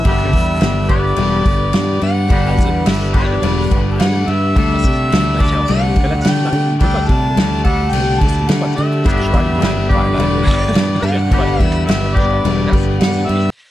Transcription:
Already playing: E5
0.03 G1 G2 D3 G3 B3 D4 G4 D5, kick, crash
0.33 E2 G3 B3 D4 G4, kick, crash
0.60 G1 G3 B3 D4 G4, snare, crash
0.86 B3 D4 G4, kick, crash
0.90 G2 D3 G3 D5
1.16 E1 G2 D3 G3 B3 D4 G4, crash
1.44 G1 G3 B3 D4 G4, kick, crash
1.71 G2 G3 B3 D4 G4, snare, crash
2.00 G2 B3 D4 G4 F#5, crash
2.04 G3
2.27 G1 G2 D3 G3 B3 D4 G4, kick, crash
2.32 F#5
2.57 E2 G3 B3 D4 G4, kick, crash
2.85 G1 G3 B3 D4 E5, snare, crash
2.90 G4
3.13 D3 G3 B3 D4 G4 D5, kick, crash
3.17 G2
3.42 E1 G2 D3 G3 B3 D4 G4, crash
3.71 G1 G3 B3 D4 G4, kick, crash
3.99 G2 G3 B3 D4 G4 F#5, snare, crash
4.28 G2 G3 B3 D4 G4 E5, crash
4.55 D2 D3 G3 A3 D4 G4 A4, kick, crash
4.84 C3 A3 D4 G4, kick, crash
5.10 D2 G3 A3 D4 G4, snare, crash
5.38 D3 G3 D4 G4 A4 D5, kick, crash
5.43 A3
5.66 C2 D3 G3 A3 D4 G4 F#5, crash
5.95 D2 A3 D4 G4, kick, crash
6.22 D3 G3 A3 G5, snare, crash
6.26 D4 G4
6.52 D3 A3 D4 G4, crash
6.80 D2 D3 G3 A3 D4 G4 A4 G5, kick, crash
7.07 C3 A3 D4 G4 A5, kick, crash
7.35 D2 G3 A3 D4 G4, snare, crash
7.63 A3 D4 G4 A4 F#5, kick, crash
7.68 D3 G3
7.91 C2 D3 G3 A3 D4 G4 G5, crash
8.20 D2 D4 G4 A5, kick, crash
8.24 A3
8.48 D3 G3 A3 D4 G4 F#5, snare, crash
8.76 D3 A3 D4 G4 E5, crash
9.04 G1 G2 D3 G3 B3 D4 G4 D5, kick, crash
9.30 E2 G3 B3 D4 G4, kick, crash
9.58 G1 G3 B3 D4 G4
9.62 snare, crash
9.88 G3 B3 D4 G4 D5, kick, crash
9.93 G2 D3
10.16 E1 G2 D3 G3 B3 D4 G4
10.20 crash
10.45 G1 G3 B3 D4 G4, kick, crash
10.75 G2 G3 B3 D4 G4, snare, crash
11.02 G2 G3 B3 D4 G4 F#5, crash
11.31 G1 G2 D3 G3 B3 D4 G4, kick, crash
11.59 E2 G3 B3 D4 G4 E5, kick, crash
11.86 G1 G3 B3 E5, snare, crash
11.90 D4 G4
12.15 G2 D3 D4 G4 D5, kick, crash
12.20 G3 B3
12.44 E1 G2 D3 G3 B3 D4 G4, crash
12.72 G1 B3 D4 G4, kick, crash
12.76 G3
12.99 G2 G3 B3 F#5, snare, crash
13.04 D4 G4
13.27 G2 G4 E5, crash
13.31 G3 B3 D4

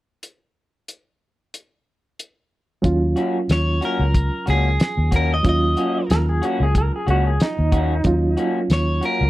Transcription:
0.23 closed hi-hat
0.88 closed hi-hat
1.54 closed hi-hat
2.19 closed hi-hat
2.82 D#2 F#3 C#4 F4, kick, closed hi-hat
3.16 A#3 C#4 F#4, closed hi-hat
3.49 D#2 C#5, snare, closed hi-hat
3.81 A#3 C#4 F#4 A#4, closed hi-hat
3.99 C#2
4.14 kick, closed hi-hat
4.46 C#2 A#3 C#4 F#4, closed hi-hat
4.50 G#4
4.80 snare, closed hi-hat
4.98 D#2
5.11 A#3 C#4 F#4, kick, closed hi-hat
5.16 A#4
5.34 D#5
5.43 D#2 F#3 C#4 F4, kick, closed hi-hat
5.49 D#5
5.77 A#3 C#4 F#4, closed hi-hat
6.10 D#2 A#4, snare, closed hi-hat
6.29 G#4
6.42 A#3 C#4 F#4, closed hi-hat
6.60 C#2 G#4
6.75 A#4, kick, closed hi-hat
6.96 G#4
7.07 C#2 A#3 C#4 F#4, closed hi-hat
7.27 G#4
7.40 D#4, snare, closed hi-hat
7.59 D#2
7.72 A#3 C#4 F#4, kick, closed hi-hat
8.04 D#2 F#3 C#4 F4, kick, closed hi-hat
8.37 A#3 C#4 F#4, closed hi-hat
8.70 D#2 C#5, snare, closed hi-hat
9.01 A#3 C#4 F#4, closed hi-hat
9.05 A#4
9.21 C#2

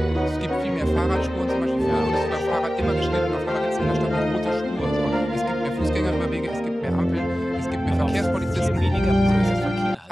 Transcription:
Already playing: F#4 B4 F#5
0.14 F#3 B3 D#4 F#4 B4 D#5 F#5 B5
0.48 F#3 B3 C#4 F#4 A#4 B4 C#5 F#5 B5
0.81 D#2 A#3 C4 G4 C5
1.14 G3 A4 A#4 C5 D#5 G5 A#5
1.48 G3 G4 A#4 C5 D#5 G5 A#5
1.79 D#2 A4 A5
2.12 G3 A#4 C5 D#5 G5 A#5
2.30 G4 G5
2.47 G3 A#4 C5 D#5 G5 A#5
2.78 D#2 F4 C5 F5
3.12 F3 A4 C5 F5 A5
3.30 D#4 D#5
3.46 F3 A3 G4 A4 C5 F5 G5 A5
3.79 D#2 F4 C5 F5
4.10 F3 D#4 A4 C5 D#5 F5 A5
4.44 F3 A4 C5 F5 A5
4.63 C4 C5
4.79 D2 A#3 D4 F4 D5
5.12 F3 A#4 F5 A#5
5.29 F4 F5
5.45 F3 A#4 F5 A#5
5.78 D#2 D#4 G4 C5 D#5
6.11 G3 C4 A#4 C5 D#5 G5 A#5
6.47 G3 A#3 A#4 D#5 G5 A#5
6.82 F1 F2 A3 C4 F4 A4
6.90 F2
6.99 F2
7.07 F2
7.14 F2 F3 C5 F5
7.23 F2
7.31 F2
7.40 F2
7.48 F2 C5
7.53 F2 F3 C5 F5
7.64 F2
7.71 F2 G5
7.79 F2
7.86 F1 F2
7.92 F2
7.99 F2
8.08 F2
8.17 F2
8.22 F2 F3 C5 F5
8.32 F2
8.40 F2
8.49 F2
8.57 F2 F3 C5 F5
8.65 F2
8.73 F2 A#5
8.77 F2 A#3 A5 A#5
8.92 A#1 G3 D4 F4 F5 G5
9.26 D4 F4 A#4
9.43 F3 F5
9.60 G3 D4 F4 G5

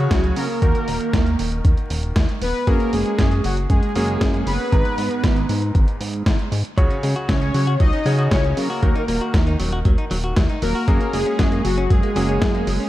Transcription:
Already playing: C#3 F#3 C#4 F#4 G#4 C#5
0.11 C#2, kick, snare, closed hi-hat
0.24 closed hi-hat
0.36 C#3 A#3 A#4, open hi-hat
0.62 D#2 D#3 A#3 D#4 F#4 A#4, kick, closed hi-hat
0.75 closed hi-hat
0.88 D#1, open hi-hat
1.01 closed hi-hat
1.13 D#2, kick, snare, closed hi-hat
1.26 closed hi-hat
1.39 D#1, open hi-hat
1.52 closed hi-hat
1.65 D#2, kick, closed hi-hat
1.77 closed hi-hat
1.90 D#1, open hi-hat
2.03 closed hi-hat
2.16 D#2, kick, snare, closed hi-hat
2.29 closed hi-hat
2.42 D#1 B3 B4, open hi-hat
2.67 F#2 A#3 C#4 F#4 G#4 A#4, kick, closed hi-hat
2.80 closed hi-hat
2.93 F#1 G#3 G#4, open hi-hat
3.06 closed hi-hat
3.18 F#2, kick, snare, closed hi-hat
3.31 closed hi-hat
3.44 F#1 F#3 F#4, open hi-hat
3.57 closed hi-hat
3.70 F#2 G#3 G#4, kick, closed hi-hat
3.83 closed hi-hat
3.95 F#1 A#3 C#4 F#4 G#4, open hi-hat
4.08 closed hi-hat
4.21 F#2, kick, snare, closed hi-hat
4.34 closed hi-hat
4.47 F#1 B3 B4, open hi-hat
4.72 G#1 G#2 B3 D#4 G#4 A#5, kick, closed hi-hat
4.85 closed hi-hat
4.98 G#2, open hi-hat
5.11 closed hi-hat
5.24 G#1, kick, snare, closed hi-hat
5.36 closed hi-hat
5.49 G#2, open hi-hat
5.62 closed hi-hat
5.75 G#1, kick, closed hi-hat
5.88 closed hi-hat
6.00 G#2, open hi-hat
6.13 closed hi-hat
6.26 G#1, kick, snare, closed hi-hat
6.39 closed hi-hat
6.52 G#2, open hi-hat
6.65 closed hi-hat
6.77 C#2 C#3 F#3 C#4 F#4 G#4 C#5, kick, closed hi-hat
6.90 C#4, closed hi-hat
7.03 C#3 G#3, open hi-hat
7.16 F#4, closed hi-hat
7.29 C#2 F#3 C#4 C#5, kick, snare, closed hi-hat
7.41 C#4, closed hi-hat
7.54 C#3 F#3, open hi-hat
7.67 F#4, closed hi-hat
7.80 C#2 F#3 D#4 D#5, kick, closed hi-hat
7.93 C#4, closed hi-hat
8.06 C#3 F#3 C#4 F#4 G#4 C#5, open hi-hat
8.19 F#4, closed hi-hat
8.31 C#2 F#3 C#4 C#5, kick, snare, closed hi-hat
8.44 C#4, closed hi-hat
8.57 C#3 F#3 A#3 A#4, open hi-hat
8.70 F#4
8.83 D#2 D#3 F#3 A#3 D#4 F#4 A#4, kick, closed hi-hat
8.96 D#4, closed hi-hat
9.08 D#1 A#3, open hi-hat
9.21 F#4, closed hi-hat
9.34 D#2 F#3, kick, snare, closed hi-hat
9.47 D#4, closed hi-hat
9.60 D#1 F#3, open hi-hat
9.72 F#4, closed hi-hat
9.85 D#2 F#3, kick, closed hi-hat
9.98 D#4, closed hi-hat
10.11 D#1 F#3, open hi-hat
10.24 F#4, closed hi-hat
10.36 D#2 F#3, kick, snare, closed hi-hat
10.49 D#4, closed hi-hat
10.62 D#1 F#3 A#3 A#4, open hi-hat
10.75 F#4
10.88 F#2 F#3 A#3 C#4 F#4 G#4, kick, closed hi-hat
11.01 A#3, closed hi-hat
11.13 F#1 G#3 G#4, open hi-hat
11.26 C#4, closed hi-hat
11.39 F#2 F#3, kick, snare, closed hi-hat
11.52 A#3, closed hi-hat
11.65 F#1 F#3 F#4, open hi-hat
11.77 C#4, closed hi-hat
11.90 F#2 F#3 G#3 G#4, kick, closed hi-hat
12.03 A#3, closed hi-hat
12.16 F#1 F#3 A#3 C#4 F#4 G#4, open hi-hat
12.29 C#4, closed hi-hat
12.42 F#2 F#3, kick, snare, closed hi-hat
12.54 A#3, closed hi-hat
12.67 F#1 F#3, open hi-hat
12.80 C#4

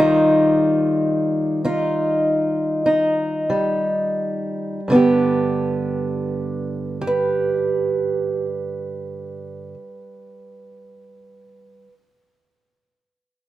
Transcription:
Already playing: D#3 G3 D#4 F4
1.65 D#4 F4
2.86 D#4
3.50 G3
4.88 G2 D3 B3
4.94 D4 G4
7.01 G4
7.07 B4

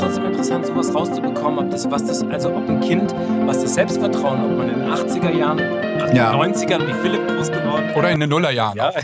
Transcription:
Already playing: A#3 D4 F5
0.02 C4 F4 G4
0.15 G3
0.27 G3
0.39 C4
0.51 C4
0.63 D5
0.75 C4
0.87 G3
0.99 G3
1.11 C4
1.24 C4
1.36 D5
1.48 C4
1.60 G3
1.72 G3
1.84 C4
1.96 A3 C4 F4 G4 C5
2.08 C5
2.21 A3
2.32 F3
2.45 F3
2.57 A3
2.69 A3
2.81 C5
2.93 A3
3.05 F3
3.17 F3
3.29 A3
3.41 A3
3.53 C5
3.66 A3
3.78 F3
3.90 F3 D5
4.02 A3
4.14 A3
4.26 C5
4.38 A3
4.50 F3
4.62 F3
4.74 A3
4.86 A3
4.98 C5
5.11 C4
5.23 F3
5.35 F4
5.47 F3
5.59 F3 D5
5.71 F4
5.82 A3 D#4 A#4 D#5
5.95 D#3
6.07 D#3
6.19 A3
6.31 A3
6.44 A#4
6.55 A3
6.68 D#3
6.80 D#3 C5
6.92 A3
7.04 A3
7.16 A#4
7.28 A3 A#4
7.40 D#3
7.53 D#3 D5
7.65 A3
7.77 A3 D#5
7.89 A#4
8.01 A3
8.13 D#3

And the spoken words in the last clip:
trotzdem interessant, sowas rauszubekommen, ob das, was das, also ob ein Kind, was das Selbstvertrauen, ob man in den 80er Jahren, also Ja. in den 90ern wie Philipp groß geworden ist. Oder in den Nullerjahren Ja.